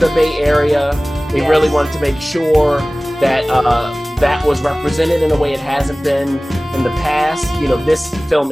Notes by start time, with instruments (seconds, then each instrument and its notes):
0.00 analog synth bass F1, grand piano F3 A3 C4 F4, alto saxophone F4, violin F4
0.23 closed hi-hat, shaker
0.46 analog synth bass F2, violin F4, alto saxophone F4, kick, closed hi-hat
0.69 alto saxophone D#4, violin D#4, snare, closed hi-hat
0.92 analog synth bass D2, grand piano D3 G3 C4 F4, alto saxophone D4, violin D4, kick, closed hi-hat, shaker
1.15 kick, closed hi-hat, shaker
1.28 alto saxophone F4, violin F4
1.38 alto saxophone G4, violin G4, closed hi-hat
1.62 analog synth bass D2, grand piano D3 G3 C4 F4, alto saxophone F4, violin F4, snare, closed hi-hat
1.85 violin E4, alto saxophone E4, snare, closed hi-hat, shaker
2.08 analog synth bass B1, violin D4, alto saxophone D4, kick, snare, closed hi-hat
2.31 violin E4, alto saxophone E4, closed hi-hat
2.55 analog synth bass A#1, violin F4, alto saxophone F4, kick, closed hi-hat, shaker
2.78 grand piano F3 A#3 C#4 F4, snare, closed hi-hat
3.01 violin F4, alto saxophone F4, closed hi-hat
3.24 analog synth bass A#1, alto saxophone A4, violin A4, snare, closed hi-hat
3.48 grand piano F3 A#3 C#4 F4, closed hi-hat, shaker
3.70 analog synth bass A#2, violin F4, alto saxophone F4, kick, closed hi-hat
3.94 snare, closed hi-hat
4.17 analog synth bass D#2, grand piano F#3 A#3 D#4 F#4, alto saxophone F#4, violin F#4, kick, closed hi-hat, shaker
4.40 kick, snare, closed hi-hat
4.64 alto saxophone F#4, violin F#4, closed hi-hat
4.87 analog synth bass D#2, alto saxophone A#4, violin A#4, snare, closed hi-hat
5.11 closed hi-hat, shaker
5.34 analog synth bass D#3, alto saxophone C4, violin C4, kick, closed hi-hat
5.57 closed hi-hat
5.80 analog synth bass F2, violin C#4, alto saxophone C#4, kick, closed hi-hat, shaker
6.04 alto saxophone C#4, violin C#4, snare, closed hi-hat
6.27 grand piano F3 A3 C4 F4, alto saxophone C#4, violin C#4, closed hi-hat
6.50 analog synth bass F2, alto saxophone F4, violin F4, snare, closed hi-hat
6.73 grand piano F3 A3 C4 F4, closed hi-hat, shaker
6.97 analog synth bass F3, kick, closed hi-hat
7.20 closed hi-hat
7.43 analog synth bass D2, kick, closed hi-hat, shaker
7.66 grand piano D3 G3 C4 F4, kick, closed hi-hat
7.90 closed hi-hat
8.13 analog synth bass D2, snare, closed hi-hat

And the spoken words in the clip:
the Bay Area. They Yes. really wanted to make sure that uh, that was represented in a way it hasn't been in the past. You know, this film